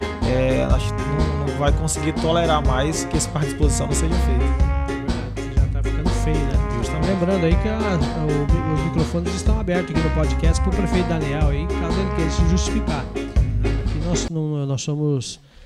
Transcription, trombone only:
Already playing: G#3
0.22 G3
0.50 G3
0.71 G#3
1.48 F3
1.67 D#3
1.95 D#3
2.16 A#3
2.65 G#3
2.93 F3
3.63 A#3
3.91 G#3
4.10 A#3
4.38 C4
4.59 C#4
6.06 A#3
6.54 G#3
6.81 F3
7.51 G3
7.79 G#3
7.99 A#3
8.28 G#3
8.49 C4
9.95 D#4
10.23 C#4
10.43 C4
10.72 A#3
11.20 G#3
11.40 G#3

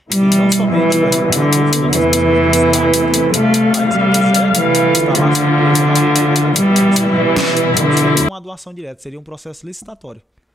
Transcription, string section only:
0.11 B2 E3 G3 E4
1.73 E2 C3 A3 B3 E4
3.34 G3 F5
4.95 D3 F3 F4
6.56 B2 E3 G3 E4
8.17 E2 C3 A3 B3

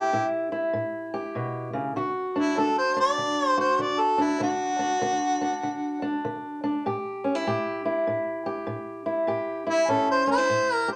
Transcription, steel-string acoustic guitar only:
Already playing: E4 G4
0.13 A2 E4
0.52 E4
0.73 A2
1.14 G4
1.35 B2
1.73 C#3
1.96 D3 F#4
2.36 D4
2.57 D3 D4
2.96 D4
3.18 D3
3.58 F#4
3.79 D3
4.18 D4
4.40 D3 D4
4.79 D4
5.01 D3 D4
5.41 D4
5.63 D3
6.02 D4
6.25 D3
6.64 D4
6.86 A2 G4
7.24 C#4
7.35 E4
7.47 A2 G4
7.85 E4
8.07 A2
8.46 G4
8.67 A2
9.06 E4
9.27 A2 G4
9.67 E4
9.88 A2 C#4
10.27 C#4
10.38 E4
10.49 A2
10.88 G4

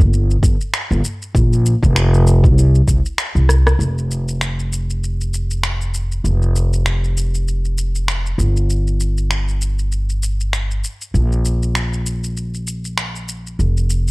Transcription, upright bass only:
0.00 G1
0.43 G1
0.91 G1
1.35 A#1
1.83 F1
2.44 C2
2.88 C2
3.35 C2
3.79 F1
6.24 F1
8.38 G1
11.14 A#1
13.59 F1

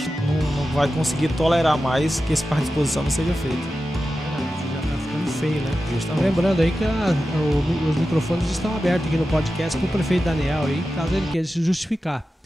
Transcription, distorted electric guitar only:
Already playing: D3 D4
0.40 E2 B2 E3
0.62 E2 B2 E3
0.83 E2 B2 E3
1.05 E2 B2 E3
1.27 E2 B2 E3
1.50 E2 B2 E3
1.73 E2 B2 E3
1.94 E2 B2 E3
2.14 A2 E3 A3
2.36 A2 E3 A3
2.59 A2 E3 A3
2.82 A2 E3 A3
3.05 A2 E3 A3
3.27 A2 E3 A3
3.49 A2 E3 A3
3.70 D3 A3 D4
3.94 D3 A3 D4
4.16 D3 A3 D4
4.39 D3 A3 D4
4.61 D3 A3 D4
4.82 D3 A3 D4
5.07 D3 A3 D4
5.28 D3 A3 D4
5.50 A2 E3 A3
5.73 A2 E3 A3
5.94 A2 E3 A3
6.16 A2 E3 A3
6.38 A2 E3 A3
6.60 A2 E3 A3
6.83 A2 E3 A3
7.05 A2 E3 A3
7.26 A2 E3 A3
7.50 E2 B2 E3
7.74 E2 B2 E3
7.95 E2 B2 E3
8.17 E2 B2 E3
8.39 E2 B2 E3
8.61 E2 B2 E3
8.83 E2 B2 E3
9.05 E2 B2 E3
9.29 A2 E3 A3
9.52 A2 E3 A3
9.74 A2 E3 A3
9.96 A2 E3 A3
10.17 A2 E3 A3
10.40 A2 E3 A3
10.61 A2 E3 A3
10.84 D3 A3 D4
11.06 D3 A3 D4
11.29 D3 A3 D4

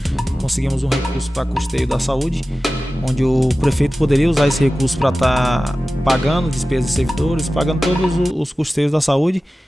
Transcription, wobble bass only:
Already playing: D#1
0.49 A#1
1.78 F1
2.43 F1
3.08 F1
3.94 D#1
4.59 G#1
5.02 F2
5.23 F1
5.88 F1
6.53 F1
7.39 G#1

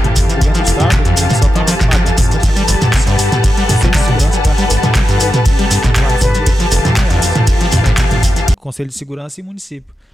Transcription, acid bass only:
0.04 A2
0.16 F2
0.29 E3
0.41 F2
0.54 F3
0.66 F1
0.80 F2
0.92 B2
1.05 F2
1.17 F2
1.30 A2
1.42 F2
1.55 F3
1.67 F3
1.80 F3
1.92 F3
2.06 F2
2.17 F2
2.31 F3
2.43 G2
2.56 G3
2.68 G1
2.81 G2
2.93 C3
3.07 G2
3.19 G2
3.32 B2
3.44 G2
3.57 G3
3.69 G2
3.82 B2
3.94 C3
4.08 B2
4.20 G2
4.33 F#3
4.45 G2
4.58 G3
4.70 G1
4.83 G2
4.95 C3
5.08 G2
5.20 G2
5.34 B2
5.46 G2
5.59 G3
5.71 G2
5.84 B2
5.96 C3
6.09 B2
6.21 G2
6.35 F#3
6.46 F2
6.60 F3
6.71 F1
6.85 F2
6.97 B2
7.10 F2
7.22 F2
7.35 A2
7.47 F2
7.61 F3
7.72 F2
7.86 A2
7.98 B2
8.11 A2
8.23 F2
8.36 E3
8.48 F2

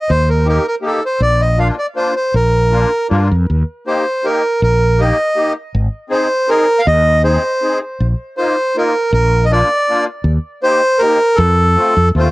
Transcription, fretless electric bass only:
0.10 D#2
1.20 A#1
2.34 A#1
3.11 G2
3.31 F2
3.50 D#2
4.62 A#1
5.75 G#1
6.87 D#2
8.00 A#1
9.12 A#1
10.24 D#2
11.38 F2
11.97 F2
12.15 D#2

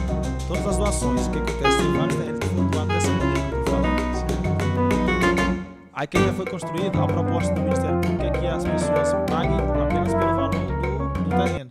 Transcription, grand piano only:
0.09 D#3 D#4 F#4
0.24 C3 C4 C5
0.55 D#3 D#4 F#4
0.70 D#3 D#4 F#4
1.01 B2 B3 B4
1.17 D#3 D#4 F#4
1.32 A#2 A#3 A#4
1.64 C#3 C#4 F4
1.95 C#3 C#4 F4
2.11 A#2 A#3 A#4
2.26 A#2 A#3 A#4
2.58 C#3 C#4 E4
2.73 A#2 A#3 A#4
3.04 C#3 C#4 E4
3.20 C#3 C#4 E4
3.52 A#2 A#3 A#4
3.67 C#3 C#4 E4
3.83 B2 B3 B4
4.13 D#3 D#4 F#4
4.44 D#3 D#4 F#4
4.61 B2 B3 B4
4.76 B2 B3 B4
5.07 F3 F4 G#4
5.22 A#3 C#4 F4
5.38 A#3 C#4 F4
6.15 G3 B3 D4
6.62 E3 E4 E5
6.78 C3 C4 C5
6.94 E3 E4 E5
7.26 C3 C4 C5
7.57 D#3 D#4 D#5
7.72 C3 C4 C5
7.88 F3 F4 F5
8.19 D#3 D#4 D#5
8.50 F3 F4 F5
8.81 D3 D4 D5
9.13 G3 G4 G5
9.28 D3 D4 D5
9.43 G3 G4 G5
9.75 D3 D4 D5
10.07 A#3 A#4 A#5
10.22 E3 E4 E5
10.38 C#4 C#5 C#6
10.69 A#3 A#4 A#5
10.99 C#4 C#5 C#6
11.31 F3 F4 F5

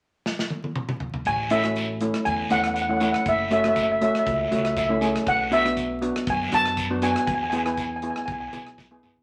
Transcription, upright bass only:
1.26 A1
2.26 E2
2.51 E2
3.26 F#1
4.27 C#2
4.52 C#2
5.27 B1
6.27 F#2
6.52 F#2
7.28 E2
8.28 B1
8.53 B1

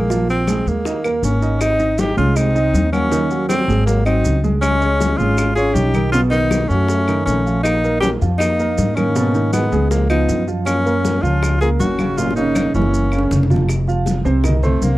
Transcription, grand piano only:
0.10 F3 F4
0.48 G#3 G#4
0.85 D#4 D#5
1.05 A#3 A#4
1.42 D#4 D#5
1.80 D#4 D#5
2.17 G#3 G#4
2.55 D#4 D#5
2.93 F#3 F#4
3.12 D#3 D#4
3.31 F#3 F#4
3.68 G#3 G#4
4.06 F#3 F#4
4.44 G#3 G#4
4.82 C#4 C#5
5.20 G#3 G#4
5.57 C#4 C#5
5.95 D#3 D#4
6.14 B2 B3
6.32 D#3 D#4
6.70 F#3 F#4
7.08 D#3 D#4
7.46 F3 F4
7.84 A#3 A#4
8.22 F3 F4
8.60 A#3 A#4
8.97 D#3 D#4
9.15 B2 B3
9.35 D#3 D#4
9.72 G#3 G#4
10.10 F3 F4
10.48 F3 F4
10.86 A#3 A#4
11.23 F3 F4
11.62 A#3 A#4
12.00 C#3 C#4
12.18 A#2 A#3
12.37 C#3 C#4
12.75 E3 E4
13.13 C#3 C#4
13.50 F3 F4
13.88 F3 F4 F5
14.25 C3 C4 C5
14.44 D#3 D#4 D#5
14.63 C4 C5 C6

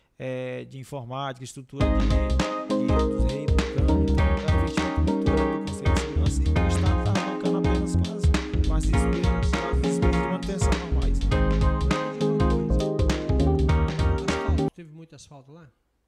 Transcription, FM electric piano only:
1.80 G#3 C4 D#4 C5
2.69 G#3 C4 D#4 C5
2.89 G#3 C4 D#4 G#4
2.96 A#4
3.88 F3 C#4 D#4 A#4
3.94 G3
5.07 G3 C#4 D#4 A#4
5.26 G3 C#4 D#4 G#4
5.34 A#4
6.56 F3 C4 D#4 G#4
7.44 F3 C4 D#4 G#4
7.64 F3 C4 D#4 G#4
8.94 F3 A#3 C#4 G#4
9.83 F3 A#3 C#4 G#4
10.02 F3 A#3 C#4 G#4
11.31 D#3 G#3 C4 G#4
12.20 D#3 G#3 C4 G#4
12.39 D#3 G#3 C4 F4
12.51 A#4
12.70 D#4 C5
12.80 G4 D#5
12.99 D#4 C5
13.30 C4 G#4
13.39 D#3 A#3 C#4 F4
13.47 G4
14.58 D#3 A#3 C#4 G4

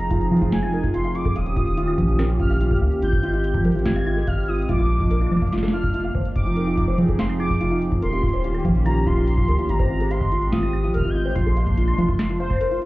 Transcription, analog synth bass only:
Already playing: F1
0.52 F1
0.94 F1
1.36 D#1
1.98 A#1
2.81 C#2
3.02 G#1
3.86 G#1
4.27 G#1
4.69 A#1
5.32 F1
6.15 G#1
6.36 F1
7.19 F1
7.61 F1
8.03 D#1
8.65 A#1
9.48 C#2
9.69 G#1
10.52 G#1
10.94 G#1
11.36 A#1
11.98 F1

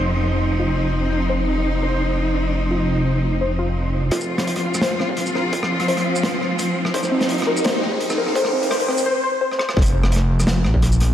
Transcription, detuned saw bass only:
Already playing: F1
4.12 F1
4.65 F1
5.00 A#1
5.53 F1
6.06 F1
6.94 F1
7.47 F1
7.83 A#1
8.35 F1
8.89 F1
9.77 F1
10.30 F1
10.65 A#1

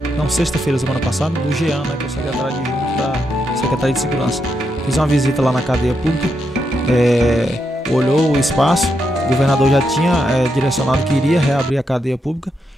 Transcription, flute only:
2.33 A5
2.50 F#5
2.66 G5
3.30 A5
3.46 A5
3.63 B5
3.79 F#5
7.54 E5
7.86 D5
8.18 E5
8.51 G5
8.99 F#5
9.15 F5
9.47 G#5
9.80 A#5

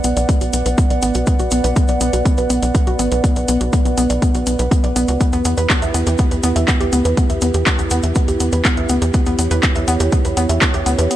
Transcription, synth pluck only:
0.04 B3
0.17 D5
0.29 B3
0.41 F#4
0.53 B3
0.66 B4
0.78 B3
0.90 D5
1.03 B3
1.15 F#4
1.27 B3
1.40 F#4
1.52 B3
1.64 B4
1.76 B3
1.89 D5
2.01 B3
2.13 F#4
2.25 B3
2.38 B4
2.50 B3
2.62 D5
2.75 B3
2.87 F#4
2.99 B3
3.12 B4
3.24 B3
3.36 D5
3.48 B3
3.61 F#4
3.73 B3
3.85 B3
3.98 B3
4.10 D5
4.22 B3
4.35 F#4
4.47 B3
4.59 B4
4.71 B3
4.84 D5
4.96 B3
5.08 F#4
5.21 B3
5.33 B3
5.45 B3
5.58 B4
5.70 B3
5.82 E5
5.94 B3
6.07 G4
6.19 B3
6.31 B4
6.43 B3
6.56 E5
6.68 B3
6.80 G4
6.93 B3
7.05 B4
7.17 B3
7.30 E5
7.42 B3
7.54 G4
7.66 B3
7.79 B3
7.91 B3
8.03 E5
8.16 B3
8.28 G4
8.40 B3
8.53 B4
8.65 B3
8.77 E5
8.89 B3
9.02 G4
9.14 B3
9.26 B3
9.39 B3
9.51 B4
9.63 B3
9.76 E5
9.88 B3
10.00 G4
10.12 B3
10.25 B4
10.37 B3
10.49 E5
10.62 B3
10.74 G4
10.86 B3
10.99 B4
11.11 B3

